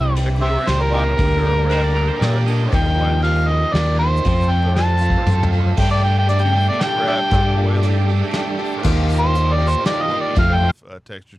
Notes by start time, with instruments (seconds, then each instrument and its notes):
Already playing: fingered electric bass C2, steel-string acoustic guitar C3 G3 C4 E4 G4, overdriven electric guitar E3, tonewheel organ G3 C4 E4 G4, upright piano E4 G4 C5, harmonica G5
0.16 overdriven electric guitar E3, steel-string acoustic guitar G3 C4 E4 G4, upright piano E4 G4 C5, ride
0.42 overdriven electric guitar C4, harmonica G4 C5 E5
0.66 fingered electric bass C#2, steel-string acoustic guitar G3 C4 E4 G4, upright piano E4 G4 D5, harmonica C5, snare, ride
0.81 harmonica A#4
0.92 steel-string acoustic guitar C4 E4 G4, harmonica D#4 G4 A#4
1.18 fingered electric bass D2, steel-string acoustic guitar D3 G3 A#3 D4 G4, tonewheel organ G3 A#3 D4 G4, upright piano D4 G4 A#4, kick, ride
1.44 overdriven electric guitar A#3
1.69 overdriven electric guitar D3, steel-string acoustic guitar G3 A#3 D4, upright piano D4 G4 A#4, pedal steel guitar C5, ride
1.73 steel-string acoustic guitar G4
1.84 pedal steel guitar D5
1.95 steel-string acoustic guitar A#3 D4 G4, pedal steel guitar A#4
2.08 pedal steel guitar C5
2.20 fingered electric bass A#2, steel-string acoustic guitar G3, upright piano D4 G4 A4, overdriven electric guitar G4, pedal steel guitar D5, snare, ride
2.24 steel-string acoustic guitar A#3 D4 G4
2.46 steel-string acoustic guitar A#3 D4 G4, pedal steel guitar D#5, ride
2.69 fingered electric bass D#2, steel-string acoustic guitar D#3 F3 A#3, tonewheel organ G3 A#3 D#4 F4, upright piano F4 G4 D#5, harmonica G5, kick, ride
2.74 steel-string acoustic guitar D#4 G4
2.96 overdriven electric guitar F3
3.22 steel-string acoustic guitar F3 A#3 D#4 G4, upright piano F4 G4 D#5, harmonica F5, ride
3.48 steel-string acoustic guitar A#3 D#4 G4, harmonica D#5
3.73 fingered electric bass D#2, steel-string acoustic guitar F3 A#3, upright piano F4 G4 F5, overdriven electric guitar A#4, harmonica D5, snare, ride
3.78 steel-string acoustic guitar D#4 G4
3.99 overdriven electric guitar D#4, harmonica C5
4.25 fingered electric bass F2, steel-string acoustic guitar F3 C4 F4 A4, tonewheel organ F3 A3 C4 F4, upright piano F4 A4 C5, kick, ride
4.49 overdriven electric guitar C4, harmonica G5
4.75 steel-string acoustic guitar F3 C4 F4, upright piano F4 A4 D5, harmonica A5, snare
4.80 steel-string acoustic guitar A4
5.01 overdriven electric guitar F4
5.10 kick
5.26 fingered electric bass F#2, steel-string acoustic guitar F3 C4, upright piano F4 A4 C5, overdriven electric guitar A4, mid tom
5.31 steel-string acoustic guitar F4 A4
5.43 floor tom
5.53 steel-string acoustic guitar C4 F4 A4
5.77 steel-string acoustic guitar G2 D3 G3 D4 G4 A4, fingered electric bass G2, tonewheel organ G3 A3 D4 G4, overdriven electric guitar A3, upright piano D4 G4 A4 D5, harmonica G5, kick, crash
5.91 harmonica D5
6.02 overdriven electric guitar A3 D4 G4, harmonica G5
6.18 harmonica G5
6.29 steel-string acoustic guitar G3 D4 G4, overdriven electric guitar A3, upright piano D4 G4 A4 D5, harmonica D5, closed hi-hat
6.33 steel-string acoustic guitar A4
6.42 harmonica G5
6.55 steel-string acoustic guitar G3 D4 G4 A4, overdriven electric guitar A3, harmonica G5
6.69 harmonica D5
6.80 steel-string acoustic guitar G3 D4 G4, overdriven electric guitar A3, upright piano D4 G4 A4 F5, harmonica G5, snare, closed hi-hat
6.85 steel-string acoustic guitar A4
7.05 overdriven electric guitar A3 G4, steel-string acoustic guitar D4 A4, harmonica D5 E5 G5
7.10 steel-string acoustic guitar G3
7.31 fingered electric bass G2, steel-string acoustic guitar G2 D3 G3 D4 G4, overdriven electric guitar A3, kick, closed hi-hat
7.35 steel-string acoustic guitar A4
7.56 overdriven electric guitar A3 D4 G4
7.83 steel-string acoustic guitar G3 D4 G4 A4, overdriven electric guitar A3, upright piano D4 G4 A4 D5, closed hi-hat
8.09 steel-string acoustic guitar G3 D4 G4 A4, overdriven electric guitar A3
8.31 steel-string acoustic guitar G3 D4 G4 A4, overdriven electric guitar A3, upright piano D4, snare, closed hi-hat
8.36 upright piano G4 A4 D5
8.58 steel-string acoustic guitar G3 D4 G4 A4, overdriven electric guitar A3
8.82 fingered electric bass D#2, steel-string acoustic guitar D#3 F3 A#3 F4 G4, tonewheel organ A#3 D#4 F4 G4, overdriven electric guitar D#4, upright piano F4 G4, kick, crash
8.86 upright piano A#4 D#5
9.08 overdriven electric guitar A#3 D#4 G4
9.20 harmonica C5
9.34 overdriven electric guitar D#3 D#4, steel-string acoustic guitar F3 A#3, upright piano F4 G4 A#4 D5, closed hi-hat
9.38 steel-string acoustic guitar F4 G4
9.53 harmonica D5
9.59 overdriven electric guitar D#3 D#4, steel-string acoustic guitar A#3 F4 G4
9.70 harmonica C5
9.84 overdriven electric guitar D#3 D#4, steel-string acoustic guitar F3 A#3 F4, upright piano G4, harmonica D5, snare, closed hi-hat
9.88 upright piano F4 A#4, steel-string acoustic guitar G4
10.03 harmonica D#5
10.09 overdriven electric guitar D#3 D#4, steel-string acoustic guitar F4 G4
10.14 steel-string acoustic guitar A#3
10.21 harmonica D5
10.34 overdriven electric guitar F2 C3, fingered electric bass F2, steel-string acoustic guitar F3 A3 C4 F4, tonewheel organ A3 C4 F4 A4, kick, closed hi-hat
10.38 upright piano F4 A4 C5 F5, steel-string acoustic guitar A4, harmonica F5
10.54 harmonica G5
10.60 overdriven electric guitar F3 A3 C4 F4